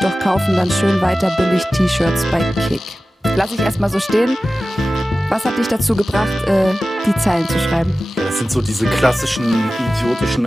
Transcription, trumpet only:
Already playing: G5
0.19 G5
0.37 E5
0.53 E5
0.70 D5
1.05 E5
1.22 E5
1.72 D5
2.24 C5
2.40 E5
2.56 E5
3.24 E5
3.58 E5
3.92 D5
4.09 C5
4.27 A4
4.44 C5
4.61 A4
4.78 A4
6.14 D5
6.48 C5
6.64 D5
6.81 A4
6.99 E4
8.85 D5
9.18 C5
9.36 D5
9.52 A4
9.70 E4

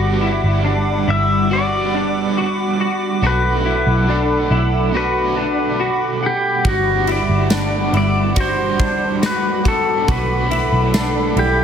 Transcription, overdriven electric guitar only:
Already playing: G3 B3 D4 F#4
1.50 G3 B3 D4
1.54 F#4
3.22 B2 F#3 A3 D4 A4
4.07 F#3 A3 D4 A4
4.92 B2 A3 D4
4.96 A4
6.64 G3 B3 D4 F#4
7.50 G3 B3 D4 F#4
8.35 G3 D4 F#4
9.65 B3 D4 F#4
10.07 B2 F#3 A3 D4 F#4
10.94 A3 D4

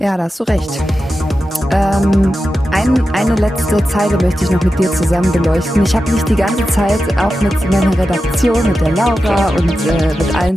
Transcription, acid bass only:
0.48 D#3
0.58 D#3
0.68 C#3
0.79 D#3
0.89 D#3
0.99 C#3
1.10 D#3
1.20 D#3
1.30 C#3
1.41 D#3
1.51 D#3
1.61 C#3
1.72 D#3
1.82 D#3
1.92 C#3
2.03 D#3
2.13 D#3
2.23 C#3
2.34 D#3
2.44 D#3
2.55 C#3
2.65 D#3
2.75 D#3
2.86 C#3
2.96 D#3
3.06 D#3
3.17 C#3
3.27 D#3
3.37 D#3
3.48 C#3
3.58 D#3
3.68 D#3
3.79 C#3
3.89 D#3
3.99 D#3
4.10 C#3
4.20 D#3
4.30 D#3
4.41 C#3
4.51 D#3
4.61 D#3
4.72 C#3
4.82 D#3
4.92 D#3
5.03 C#3
5.13 D#3
5.23 D#3
5.34 C#3
5.44 D#3
5.54 D#3
5.65 C#3
5.75 D#3
5.85 D#3
5.96 C#3
6.06 D#3
6.17 D#3
6.27 C#3
6.37 D#3
6.48 D#3
6.58 A#3
6.68 D#3
6.79 D#3
6.89 D#3
6.99 D#3
7.10 C#3
7.20 D#4
7.30 C#3
7.41 C#3
7.51 D#4
7.61 C#3
7.72 C#3
7.82 D#4
7.92 C#3
8.03 C#3
8.13 D#4
8.23 C#3
8.34 C#3
8.44 D#4
8.54 C#3
8.65 C#3
8.75 D#4
8.85 C#3
8.96 C#3
9.06 D#4
9.16 C#3
9.27 C#3
9.37 D#4
9.48 C#3
9.58 C#3
9.68 D#4
9.79 C#3
9.89 C#3
9.99 D#4
10.10 C#3
10.20 C#3
10.30 D#4
10.41 C#3

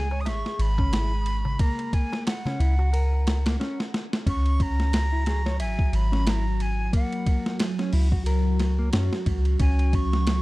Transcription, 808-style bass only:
Already playing: C#2
0.27 G#1
0.59 G#1
2.60 C#2
4.26 C#2
5.60 G#1
5.93 G#1
7.93 C#2
8.93 F#2
9.26 C#2
9.60 C#2

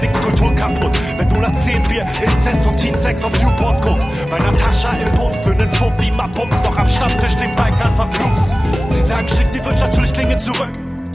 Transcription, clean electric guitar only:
0.03 B4
0.16 G#4
0.42 B4
0.69 C#5
1.09 C#5
1.35 E5
1.48 D#5
1.75 C#5
1.89 B4
2.15 B4
2.28 G#4
2.54 B4
2.81 C#5
3.21 C#5
3.48 E5
3.61 D#5
3.87 C#5
4.01 B4
4.27 B4
4.40 G#4
4.67 B4
4.93 C#5
5.34 C#5
5.60 D#5
5.73 D#5
5.99 C#5
6.13 B4
6.40 B4
6.52 G#4
6.79 B4
7.05 C#5
7.46 C#5
7.72 D#5
7.85 C#5
8.12 B4
8.25 G#4
8.52 B4
8.65 G#4
8.91 D#5
9.18 C#5
9.71 B4
9.98 C#5
10.24 B4

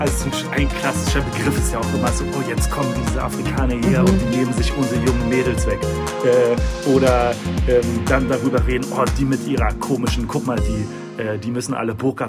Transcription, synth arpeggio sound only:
0.08 F3
0.20 F3
0.33 D#4
0.45 F3
0.58 F3
0.70 F4
0.83 F3
0.95 F3
1.08 F4
1.20 F3
1.33 F3
1.45 F3
1.58 F4
2.58 F4
2.70 G#3
2.83 F4
2.95 G#3
3.08 D#4
3.20 G#3
3.33 G#3
3.45 D#4
3.58 G#3
3.70 G#3
3.83 D#4
3.95 G#3
4.08 G#3
4.20 G#3
4.32 F4
4.45 A#3
4.58 A#3
4.70 G#4
4.83 A#3
4.95 A#3
5.08 C5
5.20 A#3
5.33 A#3
5.45 A#3
5.58 C5
10.58 C5

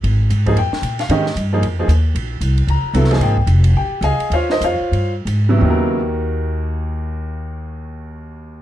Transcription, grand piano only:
0.46 F3 A#3 D#4 G#4
0.58 G5
1.00 F5
1.10 D#3 G#3 C#4 G4 D#5
1.53 F3 A#3 D#4 G#4
1.79 F3 A#3 D#4 G#4
2.70 A#5
2.94 F#3 B3 E4 A4
3.10 F3 A#3 D#4 G#4 G#5
3.23 G5
3.77 G4 G5
4.04 G#4 D#5 F5 G#5
4.33 F4 C5 C#5 F5
4.51 D#4 A#4 C5 D#5
4.64 F4 C5 C#5 F5
5.49 C#3 F#3 B3 E4
5.58 D#2 D#3
5.64 A#3 F#4
5.70 A#4

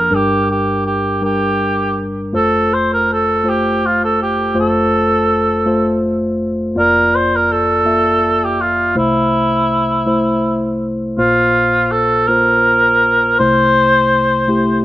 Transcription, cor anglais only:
Already playing: A#4
0.15 G4
0.51 G4
0.86 G4
1.25 G4
2.36 A4
2.74 C5
2.94 A#4
3.13 A4
3.49 G4
3.86 F4
4.04 A4
4.23 G4
4.60 A4
6.79 A#4
7.15 C5
7.36 A#4
7.52 A4
8.44 G4
8.61 F4
8.98 E4
11.19 F4
11.91 A4
12.28 A#4
13.39 C5

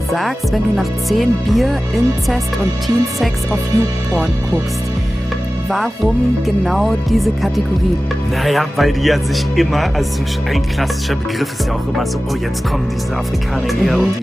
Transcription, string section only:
Already playing: C#3 G3 B4 E5
0.44 B2
0.59 C#5
0.74 A3
1.86 D5
6.02 C#3
6.53 G3
6.81 B4
11.59 B2
11.98 A3
12.48 C#5
12.98 E5
13.33 D5

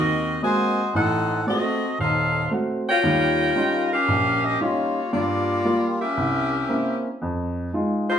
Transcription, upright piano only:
Already playing: D#2 D#3
0.42 G#3 A#3 C4 F#4
0.94 A1 A2
1.47 A3 C4 F#4
1.99 D#1
2.51 A3 C4 F#4
3.03 D#2 G3
3.56 G3 C#4 D#4 F4
4.08 A#1
4.60 G3 C#4 D#4 F4
5.13 G2
5.65 G3 A#3 F4
6.17 C2
6.69 A#3 C4 C#4 E4
7.22 F2
7.73 G#3 D#4 F4

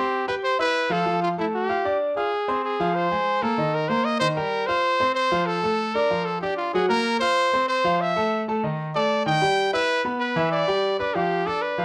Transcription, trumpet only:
Already playing: G4
0.28 B4
0.44 C5
0.60 B4
0.92 A4
1.23 F4
1.39 E4
1.55 G4
2.16 G#4
2.65 G#4
2.95 C5
3.42 A4
3.74 A#4
3.89 C5
4.05 D#5
4.20 C5
4.36 A#4
4.67 C5
5.15 C5
5.46 A4
5.95 A#4
6.25 A4
6.42 G4
6.57 F4
6.73 G#4
6.89 A#4
7.20 C5
7.68 C5
8.01 E5
8.95 D5
9.26 G5
9.73 B4
10.20 B4
10.52 D5
10.99 B4
11.15 G4
11.46 A4
11.62 B4

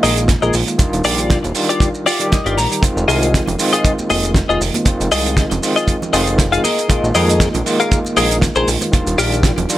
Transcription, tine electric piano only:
Already playing: D#3 G#3 A#3 F4
0.78 D#3 G3 D4 F4
1.55 D#3 G3 D4 F4
2.19 D#3 G3 G4
2.82 D#3 G#3 C4 F4
3.58 D#3 G#3 C4 F4
4.85 D#3 G#3 C4 F4
5.62 D#3 G#3 C4 F4
6.13 D#3 G#3 C4 F4
6.88 D#3 G#3 A#3 F4
7.65 D#3 G#3 A#3 F4
8.92 D#3 G3 D4 F4
9.69 D#3 G3 D4 F4

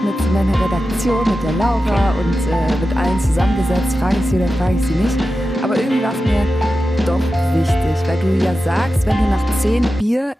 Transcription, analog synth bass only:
0.19 D2
0.39 C2
0.54 G1
1.62 A#1
4.48 A#1
5.19 G1
6.27 D2
7.34 F2
9.12 C2

